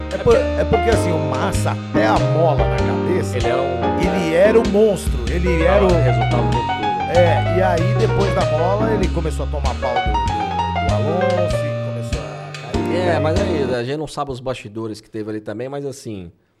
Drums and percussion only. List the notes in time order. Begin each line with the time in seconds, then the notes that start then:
0.11 ride
0.30 kick, ride
0.92 kick, hi-hat pedal, ride
1.34 ride
1.54 kick, ride
2.16 kick, snare, hi-hat pedal, ride
2.58 kick
2.78 kick, ride
3.40 kick, hi-hat pedal, ride
4.03 kick, ride
4.64 kick, hi-hat pedal, ride
5.06 kick, ride
5.27 kick, ride
5.89 kick, hi-hat pedal, ride
6.31 ride
6.52 kick, ride
7.14 kick, hi-hat pedal, ride
7.77 kick, ride
7.98 snare
8.19 snare
8.40 kick, hi-hat pedal, ride
9.02 kick, ride
9.64 kick, hi-hat pedal, ride
10.06 kick
10.26 kick, ride
10.88 kick, hi-hat pedal, ride
11.30 ride
11.50 kick, ride
12.12 kick, hi-hat pedal, ride
12.54 ride
12.74 kick, ride
13.36 kick, hi-hat pedal, ride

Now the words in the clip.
É, por- é porque assim, o Massa, até a mola na cabeça, Ele ele, era um. era o monstro, ele é, era dava o... resultado o tempo todo, né? É, e aí depois da mola, ele começou a tomar pau do, do, do Alonso e começou a cair, É, cair, mas cair. aí, a gente não sabe os bastidores que teve ali também, mas assim,